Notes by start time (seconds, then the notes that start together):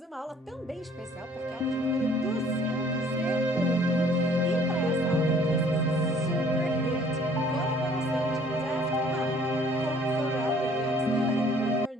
0.27 C3
0.78 C5
1.14 C4
1.36 D#5
1.60 C4
2.01 A3
3.57 F3
4.05 C5
4.83 A#4
5.13 D#3
7.37 A5
7.63 G4
8.93 G5
10.49 F5
11.07 A3